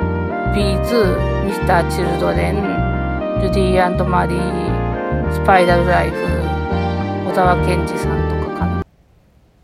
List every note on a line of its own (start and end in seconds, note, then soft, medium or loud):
0.00 0.25 F2 medium
0.00 0.55 D#3 medium
0.00 0.29 G3 medium
0.00 0.26 A#3 medium
0.00 0.29 A#3 medium
0.00 0.56 A#3 medium
0.00 0.30 D4 medium
0.00 0.26 D#4 medium
0.00 0.31 D#4 medium
0.00 0.14 F4 medium
0.00 0.55 G4 medium
0.00 0.61 G4 medium
0.00 0.33 A#4 loud
0.00 0.26 A5 medium
0.29 0.50 G3 medium
0.29 0.51 A#3 medium
0.29 0.51 D4 medium
0.29 0.52 D#4 medium
0.29 0.52 F4 medium
0.29 0.62 F5 loud
0.46 0.57 B1 medium
0.58 0.83 C2 loud
0.58 4.64 F3 medium
0.58 1.42 G3 medium
0.58 4.34 G3 medium
0.58 1.42 A#3 medium
0.58 8.82 A#3 medium
0.58 1.43 C4 medium
0.58 4.34 D#4 medium
0.58 1.43 D#4 medium
0.58 2.90 F4 medium
0.58 1.43 F4 medium
0.58 4.34 G4 medium
0.58 1.07 D#5 loud
0.88 1.12 C5 medium
0.88 1.12 C6 medium
1.03 1.15 A#1 medium
1.03 1.48 D5 loud
1.18 1.41 C2 medium
1.18 1.41 A#4 medium
1.18 1.41 A#5 loud
1.46 1.70 A4 medium
1.46 2.34 A#4 medium
1.46 1.70 A5 medium
1.62 2.31 D2 medium
1.75 1.99 G4 medium
1.75 1.99 G5 medium
2.03 2.46 G3 medium
2.03 2.46 A#3 medium
2.03 2.47 D4 medium
2.03 2.47 D#4 medium
2.03 2.47 F4 medium
2.03 2.60 G4 loud
2.03 2.60 G5 loud
2.35 2.58 D#2 medium
2.61 2.83 G3 medium
2.61 2.83 A#3 medium
2.61 2.84 D4 medium
2.61 2.84 D#4 medium
2.61 2.85 F4 medium
2.61 3.18 F5 loud
2.78 2.93 B1 medium
2.91 3.16 C2 loud
2.91 3.75 G3 medium
2.91 3.75 A#3 medium
2.91 3.75 C4 medium
2.91 3.76 D#4 medium
2.91 3.77 F4 medium
2.91 4.65 G4 medium
3.21 4.09 D#5 loud
3.36 3.48 A#1 loud
3.51 3.74 C2 loud
3.95 4.64 D2 medium
4.08 4.53 A#4 loud
4.35 4.66 G3 medium
4.35 4.65 A#3 medium
4.35 4.67 D4 medium
4.35 4.67 D#4 medium
4.35 4.68 F4 medium
4.51 4.96 G#4 loud
4.65 4.91 A#1 loud
4.65 5.25 D3 medium
4.65 4.89 G#3 medium
4.65 5.25 G#3 medium
4.65 4.90 A#3 medium
4.65 4.91 C4 medium
4.65 4.96 D4 medium
4.65 4.91 D4 medium
4.65 5.25 F4 medium
4.65 4.96 F4 medium
4.65 4.96 G#4 medium
4.69 4.91 F4 medium
4.94 5.16 G#3 medium
4.94 5.17 A#3 medium
4.94 5.17 C4 medium
4.94 5.18 D4 medium
4.94 5.18 F4 medium
4.94 5.22 C5 loud
5.12 5.23 D2 loud
5.23 5.49 D#2 loud
5.23 8.82 D#3 medium
5.23 6.08 G3 medium
5.23 6.08 A#3 medium
5.23 6.08 D4 medium
5.23 6.09 D#4 medium
5.23 8.82 G4 medium
5.23 6.13 A#4 loud
5.23 8.82 D5 medium
5.27 6.09 F4 medium
5.53 5.77 C5 medium
5.53 5.77 C6 medium
5.69 5.84 C2 medium
5.83 6.08 D2 medium
5.83 6.07 A#4 medium
5.83 6.07 A#5 loud
6.12 6.36 A4 medium
6.12 6.43 C5 medium
6.12 6.36 A5 loud
6.28 6.63 D#2 medium
6.40 8.82 G3 medium
6.40 8.82 D#4 medium
6.40 6.64 G4 medium
6.40 8.82 G4 medium
6.40 7.02 A#4 medium
6.40 6.64 G5 medium
6.69 7.01 F2 medium
6.69 7.12 G3 medium
6.69 7.12 A#3 medium
6.69 7.13 D4 medium
6.69 7.13 D#4 medium
6.69 7.25 G4 loud
6.69 7.25 G5 loud
6.73 7.14 F4 medium
7.01 7.24 G2 medium
7.27 7.49 G3 medium
7.27 7.50 A#3 medium
7.27 7.50 D4 medium
7.27 7.50 D#4 medium
7.27 7.51 F4 medium
7.31 8.07 A#4 loud
7.45 7.56 D2 medium
7.56 7.82 D#2 loud
7.56 8.41 G3 medium
7.56 8.41 A#3 medium
7.56 8.41 D4 medium
7.56 8.42 D#4 medium
7.56 7.66 F#4 medium
7.66 8.46 G4 medium
8.03 8.15 D2 medium
8.03 8.47 A4 loud
8.18 8.41 D#2 medium
8.48 8.82 G4 medium
8.61 8.82 F2 medium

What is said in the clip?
ビーズ、ミスター・チルドレン、ジュディマリー、スパイラルライフ、小沢健二さんとかかな。